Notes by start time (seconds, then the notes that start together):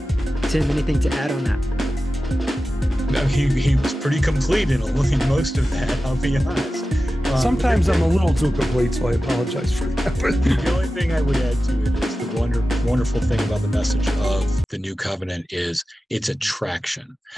Already playing: G#3 C4 D#4 F4
0.09 F1, kick, closed hi-hat
0.18 snare
0.26 C4, closed hi-hat
0.35 cross-stick, snare
0.43 snare, closed hi-hat
0.52 cross-stick, snare
0.61 kick, snare, closed hi-hat, open hi-hat
0.70 snare, closed hi-hat
0.77 C4, closed hi-hat
0.94 C2 C4, kick, closed hi-hat
1.04 snare
1.12 G#4, snare, closed hi-hat
1.20 snare
1.28 F4, snare, closed hi-hat, open hi-hat
1.37 snare
1.45 F1 D#4, kick, closed hi-hat
1.62 closed hi-hat
1.72 cross-stick
1.80 C4, snare, closed hi-hat
1.89 cross-stick
1.97 F4, closed hi-hat, open hi-hat
2.05 closed hi-hat
2.14 D#1, closed hi-hat
2.23 snare
2.31 C4, kick, closed hi-hat
2.40 snare
2.48 snare, closed hi-hat
2.57 kick, closed hi-hat
2.65 F1, closed hi-hat, open hi-hat
2.82 F1 C4, kick, closed hi-hat
2.91 snare
2.98 C4, closed hi-hat
3.08 cross-stick, snare
3.16 G#4, snare, closed hi-hat
3.25 cross-stick, snare
3.33 F4, kick, closed hi-hat, open hi-hat
3.43 closed hi-hat
3.50 D#4, closed hi-hat
3.67 C2, kick, closed hi-hat
3.76 snare
3.84 C4, snare, closed hi-hat
3.94 snare
4.01 F4, snare, closed hi-hat, open hi-hat
4.11 snare
4.18 F1, kick, closed hi-hat
4.27 snare
4.35 C4, closed hi-hat
4.45 cross-stick
4.52 snare, closed hi-hat
4.62 cross-stick
4.69 kick, closed hi-hat, open hi-hat
4.79 closed hi-hat
4.87 C4, closed hi-hat
4.95 snare
5.04 D#1 F4, kick, closed hi-hat
5.14 snare
5.21 F5, snare, closed hi-hat
5.30 kick, closed hi-hat
5.38 C4, closed hi-hat, open hi-hat
5.55 D#1 F#3 A#3 C#4 F4, kick, closed hi-hat, crash
5.64 snare
5.72 C#4, cross-stick, closed hi-hat
5.81 snare
5.89 snare, closed hi-hat
5.99 snare
6.06 closed hi-hat, open hi-hat
6.15 closed hi-hat
6.23 C#4, closed hi-hat
6.40 A#1 C#4, kick, closed hi-hat
6.49 cross-stick, snare
6.57 F#4, snare, closed hi-hat
6.66 snare
6.74 F4, snare, closed hi-hat, open hi-hat
6.83 cross-stick, snare
6.91 D#1 D#4, kick, closed hi-hat
7.08 cross-stick, closed hi-hat
7.25 C#4, snare, closed hi-hat
7.42 F4, kick, closed hi-hat, open hi-hat
7.52 closed hi-hat
7.59 C#2, closed hi-hat
7.68 snare
7.76 D#2 C#4, kick, closed hi-hat
7.86 snare
7.93 snare, closed hi-hat
8.02 kick, closed hi-hat
8.10 cross-stick, closed hi-hat, open hi-hat
8.27 D#1 C#4 F#4, kick, closed hi-hat
8.36 snare
8.45 C#4, cross-stick, closed hi-hat
8.54 snare
8.61 F#4, snare, closed hi-hat
8.70 snare
8.79 F4, closed hi-hat, open hi-hat
8.88 closed hi-hat
8.95 D#4, closed hi-hat
9.13 A#1, kick, closed hi-hat
9.22 cross-stick, snare
9.29 C#4, snare, closed hi-hat
9.39 snare
9.47 F4, snare, closed hi-hat, open hi-hat
9.56 cross-stick, snare
9.64 D#1, kick, closed hi-hat
9.81 C#4, cross-stick, closed hi-hat
9.98 snare, closed hi-hat
10.15 kick, closed hi-hat, open hi-hat
10.24 closed hi-hat
10.32 C#2 C#4, closed hi-hat
10.41 snare
10.49 A#1 C#4, kick, closed hi-hat
10.58 snare
10.66 F#4, snare, closed hi-hat
10.75 kick, closed hi-hat
10.83 C4 D#4, cross-stick, closed hi-hat, open hi-hat
11.00 G#1, kick, closed hi-hat
11.09 snare
11.17 C4, cross-stick, closed hi-hat
11.27 snare
11.34 snare, closed hi-hat
11.44 snare
11.51 closed hi-hat, open hi-hat
11.60 closed hi-hat
11.68 C4, closed hi-hat
11.85 D#1 C4, kick, closed hi-hat
11.94 cross-stick, snare
12.02 G#4, snare, closed hi-hat
12.12 snare
12.19 F#4, snare, closed hi-hat, open hi-hat
12.29 cross-stick, snare
12.36 G#1 G#4, kick, closed hi-hat
12.54 cross-stick, closed hi-hat
12.71 C4, snare, closed hi-hat
12.87 F#4, kick, closed hi-hat, open hi-hat
12.97 closed hi-hat
13.05 F#1, closed hi-hat
13.14 snare
13.22 G#2 C4, kick, closed hi-hat
13.31 snare
13.39 snare, closed hi-hat
13.48 kick, closed hi-hat
13.56 cross-stick, closed hi-hat, open hi-hat
13.73 G#1 C4, kick, closed hi-hat
13.82 snare
13.90 C4, cross-stick, closed hi-hat
13.98 snare
14.07 G#4, snare, closed hi-hat
14.16 snare
14.24 F#4, closed hi-hat, open hi-hat
14.34 closed hi-hat
14.41 G#4, closed hi-hat
14.58 D#1, kick, closed hi-hat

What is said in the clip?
Tim, anything to add on that? I mean, he he was pretty complete in, in most of that. I'll be honest. Um, Sometimes I'm a little too complete, so I apologize for that. But the only thing I would add to it is the wonder wonderful thing about the message of the new covenant is it's attraction.